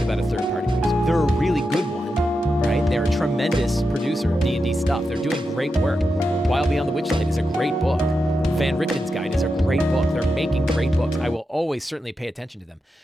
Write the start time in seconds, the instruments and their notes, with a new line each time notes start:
Already playing: fingered electric bass A#1, tonewheel organ G#3 A#3 C#4, tine electric piano G#3 C#4 D#4 F4 D#5 F5
0.38 tine electric piano F#4 F#5, snare, ride
0.66 fingered electric bass B1, snare
0.83 fingered electric bass A#1, tine electric piano G#3 D4 F4 G#4 G#5, tonewheel organ G#3 D4, ride
1.28 kick, ride
1.56 snare
1.72 finger snap, snare, ride
2.16 tine electric piano F4 F5, muted fingered electric bass stroke, kick, ride
2.43 fingered electric bass D2, ride
2.61 tine electric piano G#3 D4 F4 D5, ride
2.87 kick
3.05 kick, ride
3.51 fingered electric bass A#1, finger snap, snare, ride
3.78 ride
3.96 snare, ride
4.24 fingered electric bass E2
4.35 tine electric piano C5
4.41 fingered electric bass D#2, tonewheel organ D#3 F#3 C#4, tine electric piano F#3 C#4 F4 C#5, kick, ride
4.86 kick, ride
5.14 snare
5.30 finger snap, snare, ride
5.74 fingered electric bass F#2, tine electric piano D#4 D#5, kick, ride
6.01 kick
6.20 tine electric piano F4 F5, ride
6.45 kick
6.63 kick, ride
7.09 fingered electric bass D#2, finger snap, snare, ride
7.36 ride
7.54 tine electric piano F#4 F#5, ride
7.82 fingered electric bass E2
7.99 fingered electric bass D#2, tine electric piano D#4 D#5, ride
8.44 tine electric piano F#3 C#4 F4, kick, ride
8.88 finger snap, snare, ride
9.32 tine electric piano C#4 C#5, muted fingered electric bass stroke, kick, ride
9.59 fingered electric bass F#2, kick
9.78 fingered electric bass D#2, tine electric piano F#3 C#4 D#4 F4 D#5, ride
10.03 kick
10.22 muted fingered electric bass stroke, kick, ride
10.51 fingered electric bass C#2
10.67 fingered electric bass D#2, finger snap, snare, ride
10.93 kick, ride
11.12 fingered electric bass E2, ride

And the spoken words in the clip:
about a third-party producer. They're a really good one, right? They're a tremendous producer of D&D stuff. They're doing great work. Wild Beyond the Witchlight is a great book. Van Richten's Guide is a great book. They're making great books. I will always certainly pay attention to them.